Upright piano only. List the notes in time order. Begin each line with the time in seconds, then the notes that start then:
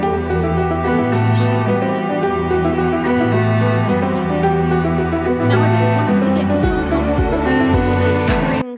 0.03 G4
0.30 F#4
0.43 E4
0.58 F#4
0.71 E4
0.85 F#4
0.99 E4
1.12 F#4
1.40 B3
1.68 B3
1.82 C4
2.09 D4
2.23 G4
2.50 F#4
2.65 E4
2.78 F#4
2.92 E4
3.06 F#4
3.20 E4
3.34 F#4
3.61 B3
3.89 B3
4.02 C4
4.30 D4
4.43 G4
4.71 F#4
4.84 E4
4.98 F#4
5.12 E4
5.26 F#4
5.40 E4
5.53 F#4
5.80 B3
6.08 B3
6.22 C4
6.50 D4
6.63 F#4
6.91 E4
7.05 D4
7.19 F#4
7.32 E4
7.46 F#4
7.60 E4
7.74 F#4
8.01 B3
8.28 B3
8.42 C4